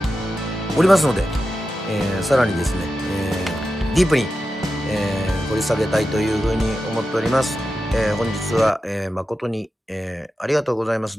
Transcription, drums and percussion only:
0.04 kick, crash
0.37 crash
0.70 snare, crash
1.03 crash
1.19 kick
1.35 kick, crash
1.68 crash
2.01 snare, crash
2.34 crash
2.66 kick, crash
2.99 crash
3.32 snare, crash
3.65 crash
3.81 kick
3.97 kick, crash
4.30 crash
4.63 snare, crash
4.96 crash
5.29 kick, crash
5.62 crash
5.94 snare, crash
6.27 crash
6.44 kick
6.60 kick, crash
6.93 crash
7.26 snare, crash
7.59 crash
7.91 kick, crash
8.24 crash
8.57 snare, crash

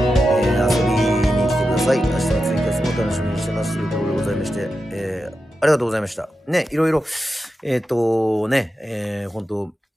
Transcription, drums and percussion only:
0.16 kick, closed hi-hat
0.69 snare, closed hi-hat
1.23 kick, closed hi-hat
1.77 snare, closed hi-hat
2.04 kick
2.30 kick, closed hi-hat
2.84 snare, closed hi-hat

